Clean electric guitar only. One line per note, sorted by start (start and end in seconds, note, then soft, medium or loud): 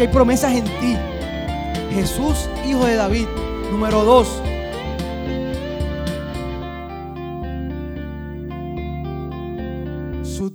0.00 0.12 F4 medium
0.13 0.40 F4 loud
0.40 0.66 G4 medium
0.67 0.94 F4 medium
0.94 1.21 C4 medium
1.21 1.47 D4 medium
1.48 2.02 D4 medium
2.02 2.29 F4 medium
2.29 2.56 G4 medium
2.56 2.82 A4 medium
2.83 3.10 G4 medium
3.10 3.37 D4 medium
3.37 3.63 E4 medium
3.64 4.18 E4 medium
4.18 4.44 G4 medium
4.45 4.72 F4 loud
4.72 4.99 G4 medium
4.99 5.26 F4 medium
5.26 5.53 C4 medium
5.53 5.79 D4 medium
5.81 6.34 D4 medium
6.34 6.61 F4 medium
6.62 6.89 F4 medium
6.89 7.16 G4 medium
7.16 7.43 F4 medium
7.43 7.70 C4 medium
7.70 7.95 D4 medium
7.96 8.50 D4 medium
8.51 8.76 F4 medium
8.77 9.04 F4 medium
9.04 9.31 G4 medium
9.31 9.58 F4 medium
9.58 9.85 C4 medium
9.86 10.12 D4 medium
10.13 10.41 D4 medium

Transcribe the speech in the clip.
hay promesas en ti. Jesús, hijo de David. Número dos. Sus